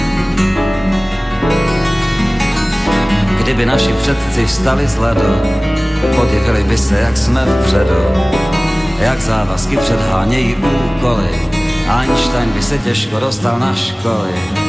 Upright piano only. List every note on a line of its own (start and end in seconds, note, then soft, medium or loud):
0.00 1.42 E3 medium
0.00 0.56 D4 medium
0.00 0.56 E4 medium
0.00 0.56 G#4 medium
0.00 1.50 B4 medium
0.56 1.21 D4 medium
0.56 1.21 E4 medium
0.56 1.22 G#4 medium
0.56 1.22 D5 medium
1.42 2.25 E3 medium
1.42 2.29 D4 medium
1.42 2.29 E4 medium
1.42 2.29 G#4 medium
1.42 1.50 A4 medium
1.50 2.33 B4 medium
2.86 3.51 D4 medium
2.86 3.51 E4 medium
2.86 3.52 G#4 medium
2.86 3.52 B4 medium
3.72 4.55 A2 medium
3.72 4.59 C#4 medium
3.72 4.59 E4 medium
3.72 4.60 A4 medium
3.72 4.60 C#5 medium
5.16 5.81 C#4 medium
5.16 5.82 E4 medium
5.16 5.82 A4 medium
5.16 5.24 D5 medium
5.24 5.85 D#5 medium
6.02 6.85 C3 medium
6.02 6.89 C4 medium
6.02 6.90 E4 medium
6.02 6.90 G4 medium
6.02 6.90 C5 medium
7.46 8.12 C4 medium
7.46 8.12 E4 medium
7.46 8.12 G4 medium
7.46 7.76 D5 medium
7.75 7.89 A4 medium
7.75 7.89 C5 medium
7.89 8.04 B4 medium
7.89 8.03 D5 medium
8.04 8.18 C5 medium
8.04 8.17 E5 medium
8.18 8.46 E5 medium
8.18 8.46 G5 medium
8.32 9.15 E3 medium
8.32 9.20 D4 medium
8.32 9.20 E4 medium
8.32 9.20 G#4 medium
8.32 9.20 B4 medium
9.75 10.42 D4 medium
9.75 10.42 E4 medium
9.75 10.42 G#4 medium
9.75 10.42 C#5 loud
10.62 11.46 E3 medium
10.62 11.50 D4 medium
10.62 11.50 E4 medium
10.62 11.50 G#4 medium
10.62 11.51 B4 medium
12.07 12.73 D4 medium
12.07 12.73 E4 medium
12.07 12.73 G#4 medium
12.07 12.73 B4 medium